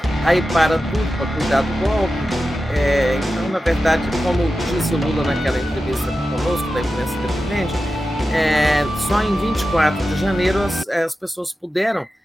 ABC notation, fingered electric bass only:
X:1
M:4/4
L:1/16
Q:1/4=133
K:D
V:1 name="Fingered electric bass" clef=bass
D,,,3 D,,, E,,,2 D,,, D,,, F,,, D,,, D,,,2 D,,,4 | D,,,3 D,,, E,,,2 D,,,2 G,,,4 A,,,2 z2 | D,,,3 D,,, E,,,2 A,,,2 D,,, G,,, A,,,2 D,,,2 E,,,2 | [K:Dmix] D,,,2 D,,,2 D,,,2 D,,2 D,,2 D,,,2 A,,,2 C,,2 |
D,,,2 D,,,2 D,,,2 A,,,2 C,,2 D,,,2 D,,,4 | G,,,2 G,,,2 G,,,2 G,,2 G,,2 G,,,2 D,,,2 E,,2 |]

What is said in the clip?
aí para tudo para cuidar do golpe. É, então, na verdade, como disse o Lula naquela entrevista conosco, da imprensa independente, é, só em 24 de janeiro as, as pessoas puderam